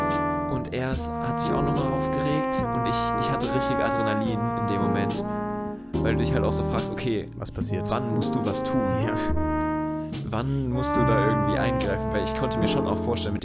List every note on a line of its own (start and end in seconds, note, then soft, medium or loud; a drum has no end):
0.00 0.88 E2 medium
0.00 0.92 D3 soft
0.00 0.92 F#3 soft
0.00 0.93 G#3 soft
0.00 0.93 B3 soft
0.00 0.68 D4 medium
0.00 0.94 E4 medium
0.10 snare soft
0.10 hi-hat pedal medium
0.92 2.26 D#2 medium
0.92 brush sweep soft
0.92 snare soft
0.98 1.81 A#3 medium
1.45 4.24 D#3 medium
1.45 4.25 F#3 soft
1.45 3.12 G#3 soft
1.49 4.26 C#3 soft
1.49 4.26 F4 medium
1.75 snare soft
1.75 hi-hat pedal soft
1.80 2.65 C4 medium
2.30 muted upright bass stroke soft
2.30 snare soft
2.58 3.92 A#1 medium
2.58 brush sweep soft
2.64 3.48 A#3 loud
3.13 4.25 G#3 soft
3.13 4.25 A#3 soft
3.13 4.25 D#4 soft
3.13 4.26 F#4 soft
3.42 snare soft
3.42 hi-hat pedal medium
3.47 4.32 C#4 medium
3.98 muted upright bass stroke soft
3.98 snare soft
4.25 5.60 A#1 medium
4.25 brush sweep soft
4.25 snare soft
4.31 5.12 A#3 medium
4.78 5.92 F3 soft
4.78 5.92 G#3 soft
4.78 5.93 A#3 soft
4.82 5.93 C#4 soft
4.82 5.94 G#4 medium
5.09 snare soft
5.09 hi-hat pedal soft
5.14 5.73 G#3 medium
5.65 muted upright bass stroke soft
5.93 6.73 D#2 medium
5.93 7.61 D#3 soft
5.93 7.62 G3 soft
5.93 7.62 C4 soft
5.93 7.62 C#4 soft
5.93 7.62 F4 medium
5.93 brush sweep soft
5.93 snare soft
6.00 7.32 G3 medium
6.77 7.57 A#1 medium
6.77 snare soft
6.77 hi-hat pedal medium
7.61 9.24 G#1 medium
7.61 brush sweep soft
7.69 8.25 G#3 medium
8.11 10.92 D#3 soft
8.11 8.99 G#3 soft
8.16 8.99 A#3 soft
8.16 10.96 C4 soft
8.22 8.47 A#3 medium
8.22 10.97 G4 medium
8.45 8.52 B3 medium
8.45 snare soft
8.45 hi-hat pedal medium
8.50 9.06 C4 medium
9.00 10.95 G#3 soft
9.00 10.96 A#3 soft
9.00 10.97 F4 soft
9.04 9.31 D#4 medium
9.29 10.08 D#2 medium
9.29 brush sweep soft
9.34 10.11 D#4 medium
10.12 10.92 C#2 medium
10.12 snare soft
10.12 hi-hat pedal soft
10.73 11.58 D4 loud
10.94 12.58 C2 medium
10.94 12.63 A#2 soft
10.94 12.61 D#3 soft
10.94 12.62 G3 soft
10.94 12.63 C4 soft
10.94 brush sweep soft
10.98 12.63 G4 soft
11.56 11.86 C4 medium
11.79 snare soft
11.79 hi-hat pedal soft
11.85 13.39 A3 medium
12.57 13.39 F3 medium
12.57 13.39 A3 medium
12.62 13.39 F2 medium
12.62 13.39 C#4 medium
12.62 13.39 D#4 soft
12.62 brush sweep soft
12.67 13.39 G#4 medium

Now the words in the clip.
Und er ist, hat sich auch nochmal aufgeregt und ich, ich hatte richtig Adrenalin in dem Moment, weil du dich halt auch so fragst, okay, was passiert? wann musst du was tun? Ja. Wann musst du da irgendwie eingreifen? Weil ich konnte mir schon auch vorstellen, mit